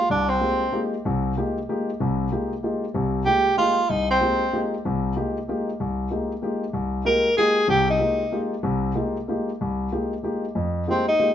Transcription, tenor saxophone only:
0.00 0.10 F4 medium
0.11 0.31 D4 medium
0.29 0.92 C4 medium
3.25 3.55 G4 medium
3.58 3.91 F4 medium
3.90 4.09 D#4 medium
4.10 4.69 C4 medium
7.06 7.35 A#4 medium
7.37 7.67 G#4 medium
7.69 7.88 G4 medium
7.90 8.49 D#4 medium
10.90 11.06 C4 medium
11.08 11.35 D#4 medium

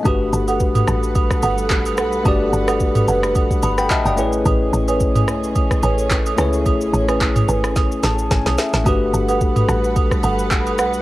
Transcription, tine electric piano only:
0.03 2.20 A3 medium
0.03 2.21 D4 medium
0.03 2.22 F#4 medium
0.03 2.22 G4 medium
0.08 2.23 B4 medium
2.23 4.13 A3 medium
2.23 4.14 D4 medium
2.23 4.14 F#4 medium
2.23 4.15 G4 medium
2.28 3.62 D5 medium
3.63 3.77 B5 medium
3.78 3.90 F#5 medium
3.78 3.90 G5 medium
3.78 3.90 B5 medium
3.91 4.42 D#5 medium
3.91 4.05 E5 medium
3.91 4.05 A5 medium
4.06 4.32 D5 medium
4.06 4.32 G5 medium
4.16 6.33 A3 medium
4.16 6.34 C#4 medium
4.16 6.34 E4 medium
4.16 6.35 G#4 medium
4.21 6.36 B4 medium
6.36 8.53 A3 medium
6.36 8.54 C#4 medium
6.36 8.55 E4 medium
6.36 8.55 G#4 medium
6.41 8.56 C#5 medium
8.04 8.29 A5 medium
8.31 8.57 G#5 medium
8.59 8.84 E5 medium
8.84 11.01 A3 medium
8.84 11.01 D4 medium
8.84 11.01 F#4 medium
8.84 11.01 G4 medium
8.89 11.01 B4 medium

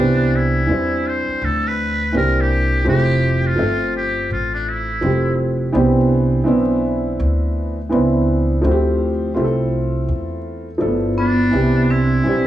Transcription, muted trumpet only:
0.00 0.37 D4 medium
0.36 1.10 E4 medium
1.08 1.46 C5 medium
1.45 1.69 A4 medium
1.68 2.15 B4 loud
2.17 2.42 A#4 medium
2.41 2.88 G4 loud
2.89 3.49 G4 loud
3.47 3.95 F4 medium
3.97 4.29 G4 medium
4.33 4.53 F4 medium
4.55 4.71 D4 medium
4.69 5.40 E4 medium
11.20 11.93 D4 medium
11.91 12.46 E4 medium

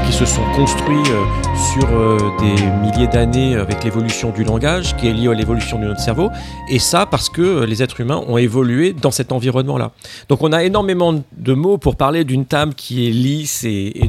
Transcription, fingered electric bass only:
0.00 0.82 C2 medium
1.25 1.41 G#1 medium
1.43 1.76 F1 medium
1.82 1.98 F#1 loud
2.20 muted fingered electric bass stroke soft
2.39 2.88 F#2 medium
2.95 muted fingered electric bass stroke soft
3.14 3.80 D#2 medium
4.47 4.80 C2 medium
4.85 5.18 C#2 medium
5.42 5.91 C2 medium
5.99 6.90 C2 medium
7.32 7.48 G#1 medium
7.51 7.84 F1 medium
7.89 8.05 F#1 loud
8.27 muted fingered electric bass stroke soft
8.46 8.95 F#2 medium
9.03 muted fingered electric bass stroke soft
9.22 9.87 D#2 medium
10.36 10.52 C#2 medium
10.55 10.71 F#1 medium
10.74 10.90 F1 medium

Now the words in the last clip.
qui se sont construits euh, sur des milliers d'années avec l'évolution du langage, qui est lié à l'évolution de notre cerveau, et ça parce que les êtres humains ont évolué dans cet environnement-là. Donc on a énormément de mots pour parler d'une table qui est lisse et, et